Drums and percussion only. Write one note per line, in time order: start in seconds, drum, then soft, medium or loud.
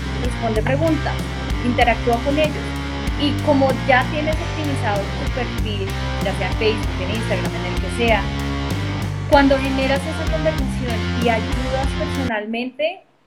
0.25 kick loud
0.25 ride medium
0.56 kick medium
0.56 ride medium
0.87 ride medium
1.19 snare loud
1.19 ride loud
1.50 kick loud
1.50 snare soft
1.50 ride medium
1.81 kick loud
1.81 ride loud
2.13 ride medium
2.29 snare soft
2.44 snare loud
2.44 ride loud
2.76 ride medium
3.07 kick loud
3.07 ride medium
3.38 ride medium
3.69 snare loud
3.69 ride medium
4.01 snare soft
4.01 ride medium
4.33 kick loud
4.33 crash loud
4.64 ride medium
4.96 snare loud
4.96 ride loud
5.27 kick loud
5.27 ride medium
5.58 kick medium
5.58 ride medium
5.89 ride medium
6.21 snare loud
6.21 ride medium
6.52 kick loud
6.52 snare soft
6.52 ride medium
6.83 kick loud
6.83 ride loud
7.15 ride medium
7.31 snare soft
7.45 snare loud
7.45 ride loud
7.77 kick loud
7.77 ride medium
8.08 kick loud
8.08 ride medium
8.39 ride medium
8.70 snare loud
8.70 ride medium
9.02 snare soft
9.02 ride medium
9.33 kick loud
9.33 ride medium
9.64 ride medium
9.81 snare soft
9.96 snare loud
9.96 ride loud
10.27 kick loud
10.27 ride medium
10.58 kick medium
10.58 ride medium
10.90 ride medium
11.21 snare loud
11.21 ride medium
11.52 kick loud
11.52 snare soft
11.52 crash medium
11.84 kick loud
12.15 ride medium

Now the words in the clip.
responde preguntas interactúa con ellos. Y como ya tienes optimizado tu perfil, ya sea en Facebook, en Instagram, en el que sea, cuando generas esa conversación y ayudas personalmente,